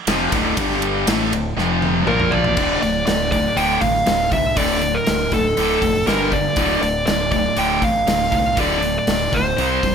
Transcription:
0.07 F1 F2 C3 F3, snare, ride
0.32 D1 D2 A2 D3, kick, ride
0.57 G1 G2 D3 G3, kick, ride
0.70 snare
0.82 ride
1.07 A1 A2 E3 A3, snare, ride
1.32 D1 D2 A2, ride
1.57 F1 F2 C3 F3, snare
1.82 high tom
2.06 A#1 A#2 F3 A#3 A#4, mid tom
2.20 mid tom
2.31 D5, floor tom
2.44 floor tom
2.56 D1 D2 A2 D3, kick, crash
2.82 D1 D2 A2 D5, open hi-hat
3.06 D1 D2 A2 D5, snare, open hi-hat
3.32 D2 A2 D5, kick, open hi-hat
3.56 D1 D2 A2 D3 G5, open hi-hat
3.81 A1 D2 A2 F5, kick, open hi-hat
4.06 D1 D2 A2, snare, open hi-hat
4.31 C2 D2 A2 E5, kick, open hi-hat
4.57 D1 D2 A2 D3 D5, kick, open hi-hat
4.82 D2 A2, open hi-hat
4.94 A#4
5.07 D1 D2 A2, snare, open hi-hat
5.32 D1 D2 A2 A4, kick, open hi-hat
5.57 D1 D2 A2 D3, open hi-hat
5.82 F1 D2 A2, kick, open hi-hat
6.07 G1 G2 D3 G3 A#4, snare, open hi-hat
6.32 G2 D3 D5, kick, open hi-hat
6.56 D1 D2 A2 D3, kick, open hi-hat
6.81 D1 D2 A2 D5, open hi-hat
7.05 D1 D2 A2 D5, snare, open hi-hat
7.31 D2 A2 D5, kick, open hi-hat
7.56 D1 D2 A2 D3 G5, open hi-hat
7.81 A1 D2 A2 F5, kick, open hi-hat
8.06 D1 D2 A2, snare, open hi-hat
8.31 C2 D2 A2 F5, kick, open hi-hat
8.55 D1 D2 A2 D3, kick, open hi-hat
8.61 D5
8.81 D2 A2, open hi-hat
8.99 D5
9.07 D1 D2 A2, snare, open hi-hat
9.32 D1 D2 A2 C5, kick, open hi-hat
9.57 C2 C3 G3 C4, open hi-hat
9.82 F1 C3 G3, kick, open hi-hat

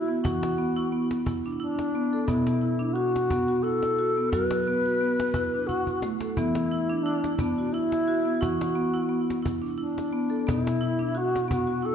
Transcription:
Already playing: E3 E4
0.08 B3
0.22 E3 E4 F#4, cajon bass
0.43 cajon slap
0.58 B3
0.76 E4
0.92 B3
1.11 cajon slap
1.26 E4, cajon bass
1.46 D4
1.60 D4 E4
1.79 cajon slap
1.95 B3
2.13 A4
2.28 B2 B3 E4, cajon bass
2.47 cajon slap
2.62 E4
2.79 D4
2.93 F#4
3.16 cajon slap
3.30 B3, cajon bass
3.48 F#4
3.63 E4 A4
3.83 cajon slap
3.99 F#4
4.18 B3
4.30 F#3 F#4 B4, cajon bass, cajon slap
4.51 cajon slap
4.68 B3
4.86 F#4
5.01 B3
5.20 cajon slap
5.34 E4, cajon bass
5.54 D4
5.67 E4 F#4, cajon bass
5.87 cajon bass
6.02 A3, cajon slap
6.21 A4, cajon slap
6.35 E3 B3 E4, cajon bass
6.55 cajon slap
6.71 E4
6.90 D4
7.03 D4 E4
7.24 cajon slap
7.39 B3 D4, cajon bass
7.58 F#4
7.73 E4
7.92 cajon slap
8.08 F#4
8.25 B3
8.41 E3 E4 F#4, cajon bass
8.61 cajon slap
8.76 B3
8.94 E4
9.09 B3
9.30 cajon slap
9.42 E4, cajon bass
9.62 D4
9.78 D4 E4
9.98 cajon slap
10.12 B3
10.30 A4
10.47 B2 B3 E4, cajon bass
10.67 cajon slap
10.81 E4
10.99 D4
11.15 F#4
11.36 cajon slap
11.48 B3 F#4, cajon bass
11.67 F#4
11.82 E4 A4

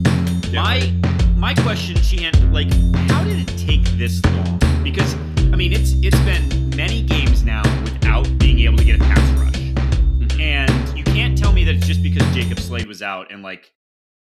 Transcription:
Already playing: F2
0.05 snare, closed hi-hat, tambourine
0.27 closed hi-hat, triangle
0.43 F2, closed hi-hat
0.65 closed hi-hat
0.81 closed hi-hat
1.04 snare
1.19 kick, closed hi-hat
1.56 snare, closed hi-hat, tambourine
1.79 closed hi-hat
1.95 kick, closed hi-hat
2.18 closed hi-hat
2.33 F2, kick, closed hi-hat
2.71 kick, closed hi-hat, triangle
2.94 snare
3.08 snare, closed hi-hat, tambourine
3.30 triangle
3.47 F2, closed hi-hat
3.69 kick
3.86 closed hi-hat
4.07 triangle
4.24 F2, snare, closed hi-hat
4.46 closed hi-hat
4.61 D#2, snare, closed hi-hat, tambourine
4.99 snare, closed hi-hat
5.37 C2, kick, closed hi-hat
5.74 closed hi-hat, triangle
6.11 snare, closed hi-hat, tambourine
6.33 closed hi-hat, triangle
6.51 C2, closed hi-hat
6.72 closed hi-hat
6.88 closed hi-hat
7.11 snare
7.26 kick, closed hi-hat
7.64 snare, closed hi-hat, tambourine
7.86 closed hi-hat
8.02 C2, kick, closed hi-hat
8.24 closed hi-hat
8.40 C2, kick, closed hi-hat
8.78 kick, closed hi-hat, triangle
9.00 snare
9.16 snare, closed hi-hat, tambourine
9.37 triangle
9.54 C2, closed hi-hat
9.77 snare
9.92 kick, closed hi-hat
10.30 closed hi-hat
10.68 snare, closed hi-hat, tambourine
11.06 C2, snare, closed hi-hat
11.44 F2, kick, closed hi-hat
11.81 closed hi-hat, triangle
12.20 snare, closed hi-hat, tambourine
12.41 closed hi-hat, triangle
12.57 F2, closed hi-hat
12.79 closed hi-hat

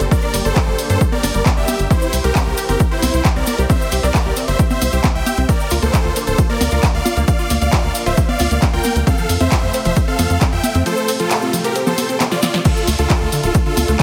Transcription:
Already playing: A#3 D4 G4, impact
0.00 G1 G3, closed hi-hat, cabasa
0.11 A#4 D5, kick, closed hi-hat, cabasa
0.22 D4, cabasa
0.34 G1 G3, open hi-hat, cabasa
0.45 G1 A4 C5, closed hi-hat, cabasa
0.56 D4, kick, clap, closed hi-hat, cabasa
0.67 G1 G3
0.79 open hi-hat, cabasa
0.90 G2 D4 A4 C5, closed hi-hat, cabasa
1.01 G3, kick, closed hi-hat, cabasa
1.12 A#4 D5, high conga
1.23 G1 D4, open hi-hat, high conga, cabasa
1.34 G1 G3, closed hi-hat, cabasa
1.46 kick, clap, closed hi-hat, high conga, cabasa
1.57 G1 D4 G4 E5
1.68 G3, open hi-hat, high conga, cabasa
1.79 G1, closed hi-hat, cabasa
1.91 C4 E4 G4 C5, kick, closed hi-hat, cabasa
2.02 C4, cabasa
2.13 C2, open hi-hat, cabasa
2.24 C2 G4 A#4, closed hi-hat, cabasa
2.35 C4, kick, clap, closed hi-hat, cabasa
2.47 C2
2.57 G4, open hi-hat, cabasa
2.69 G1 C4 G4 A#4, closed hi-hat, cabasa
2.80 kick, closed hi-hat, cabasa
2.91 E4 G4 C5
3.02 C2 C4, open hi-hat, high conga, cabasa
3.14 C2, closed hi-hat, cabasa
3.25 G4, kick, clap, closed hi-hat, cabasa
3.36 C2 C4 A#4 D5
3.47 open hi-hat, high conga, cabasa
3.58 C2 G4, closed hi-hat, cabasa
3.70 C4 C5 E5, kick, closed hi-hat, cabasa
3.82 cabasa
3.92 C2 G4, open hi-hat, cabasa
4.03 C2 C4 A#4 D5, closed hi-hat, cabasa
4.14 kick, clap, closed hi-hat, cabasa
4.26 C2 G4
4.36 C4, open hi-hat, cabasa
4.48 G1 C5 E5, closed hi-hat, cabasa
4.59 G4, kick, closed hi-hat, cabasa
4.70 C4 C5 E5, high conga, cabasa
4.82 C2, open hi-hat, high conga, cabasa
4.92 C2 G4, closed hi-hat, cabasa
5.03 C4, kick, clap, closed hi-hat, high conga, cabasa
5.15 C2 E5 G5
5.26 G4, open hi-hat, high conga, cabasa
5.37 C2 C4, closed hi-hat, cabasa
5.49 A#3 D4 F4 A#4 D5, kick, closed hi-hat, ride, cabasa
5.60 cabasa
5.70 D2 F4, open hi-hat, cabasa
5.82 D2 A#3 A4 C5, closed hi-hat, cabasa
5.94 kick, clap, closed hi-hat, ride, cabasa
6.05 D2 F4
6.16 A#3, open hi-hat, cabasa
6.27 D1 A4 C5, closed hi-hat, cabasa
6.38 F4, kick, closed hi-hat, ride, cabasa
6.50 A#3 A#4 D5
6.61 D2, open hi-hat, high conga, cabasa
6.71 D2 F4, closed hi-hat, cabasa
6.83 A#3, kick, clap, closed hi-hat, ride, cabasa
6.94 D2 D5 F5
7.05 F4, open hi-hat, high conga, cabasa
7.17 D2 A#3, closed hi-hat, cabasa
7.28 D5 F5, kick, closed hi-hat, ride, cabasa
7.39 F4, cabasa
7.50 D2 A#3, open hi-hat, cabasa
7.61 D2 D5 F5, closed hi-hat, cabasa
7.72 F4, kick, clap, closed hi-hat, ride, cabasa
7.84 D2 A#3
7.95 open hi-hat, cabasa
8.06 D1 F4 C5 E5, closed hi-hat, cabasa
8.17 A#3, kick, closed hi-hat, ride, cabasa
8.29 D5 F5, high conga
8.39 D2 F4, open hi-hat, high conga, cabasa
8.51 D2 A#3, closed hi-hat, cabasa
8.62 kick, clap, closed hi-hat, ride, high conga, cabasa
8.73 D2 F4 A#4 G5
8.84 A#3, open hi-hat, high conga, cabasa
8.96 D2, closed hi-hat, cabasa
9.07 A3 C4 A4 F5, kick, closed hi-hat, ride, cabasa
9.18 F3, cabasa
9.29 F2, open hi-hat, cabasa
9.40 F2 C4 C5 E5, closed hi-hat, cabasa
9.52 F3, kick, clap, closed hi-hat, ride, cabasa
9.63 F2
9.73 C4, open hi-hat, cabasa
9.85 F1 F3 C5 E5, closed hi-hat, cabasa
9.96 kick, closed hi-hat, ride, cabasa
10.08 C4 A4 F5
10.19 F2 F3, open hi-hat, high conga, cabasa
10.30 F2, closed hi-hat, cabasa
10.41 C4, kick, clap, closed hi-hat, ride, cabasa
10.53 F2 F3 E5 G5
10.64 open hi-hat, high conga, cabasa
10.74 F2 C4, closed hi-hat, cabasa
10.86 F3 G4 A4 C5, closed hi-hat, ride, cabasa
10.97 cabasa
11.08 C4, open hi-hat, cabasa
11.19 F3 F4 A4, closed hi-hat, cabasa
11.31 clap, closed hi-hat, ride, cabasa
11.42 C4, cabasa
11.53 F3, open hi-hat, cabasa
11.64 G4 A#4, closed hi-hat, cabasa
11.75 C4, closed hi-hat, ride, cabasa
11.87 F3 A4 C5, high conga, cabasa
11.98 open hi-hat, high conga, cabasa
12.09 C4, closed hi-hat, cabasa
12.20 F3, clap, closed hi-hat, ride, high conga, cabasa
12.31 F4 D5, snare, cabasa
12.42 C4, snare, open hi-hat, high conga, cabasa
12.54 F3, snare, closed hi-hat, cabasa
12.65 D3 D4 E4 F4 A4, kick, closed hi-hat, crash, ride, cabasa
12.77 cabasa
12.87 D2 A3, open hi-hat, cabasa
12.98 D2 D3 F4 A4, closed hi-hat, cabasa
13.10 kick, clap, closed hi-hat, ride, cabasa
13.21 D2 A3
13.32 D3, open hi-hat, cabasa
13.43 D1 F4 A4, closed hi-hat, cabasa
13.54 A3, kick, closed hi-hat, ride, cabasa
13.66 D3 F4 A4
13.77 D2, open hi-hat, high conga, cabasa
13.88 D2 A3, closed hi-hat, cabasa

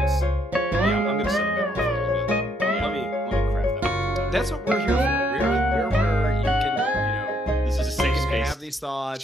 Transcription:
Already playing: C#2 C4 G#5
0.01 F4 G#4 C#5
0.21 F4 G#4 C5 C#5
0.53 F3 F4 G#4 C#5
0.71 G#1 G#3 F4 G#4 C5 C#5 F5
1.05 F4 G#4 C#5
1.23 F2 G#3 F4 G#4 C5 C#5 D#5
1.56 F4 G#4 C#5
1.75 A#1 F3 F4 G#4 A#4 C#5
2.08 F4 G#4 C#5
2.28 G#3 F4 G#4 A#4 C#5 D#5
2.60 G#3 F4 G#4 C#5 F5
2.79 F2 F4 G#4 A#4 C#5
3.12 F4 G#4 C#5
3.31 G1 F4 G#4 A#4 C#5
3.64 F4 G#4 C#5
3.82 F#1 F4 F#4 A#4 C#5 C#6
4.15 F4 F#4 C#5
4.34 F4 F#4 A#4 C#5
4.67 G#3 F4 F#4 C#5
4.72 F5
4.86 C#2 C#4 F4 F#4 A#4 C#5
4.92 G#5
5.19 F4 F#4 C#5
5.38 C#2 A#3 F4 F#4 A#4 C#5
5.44 F#5
5.71 F4 F#4 C#5
5.76 A3
5.81 F5
5.90 G#1 G#3 D#4 G#4 C#5 D#5
5.95 F5
6.24 D#4 G#4 D#5
6.43 C#4 D#4 G#4 C#5 D#5
6.47 F#5
6.76 C4 D#4 G#4 D#5 G#5
6.94 G#1 D#4 G#4 C5 D#5
7.27 D#4 G#4 D#5
7.46 C2 D#4 G#4 C5 D#5
7.79 D#4 G#4 D#5
7.98 C#2 F4 G#4 C5 C#5 C6
8.30 F4 G#4 C#5

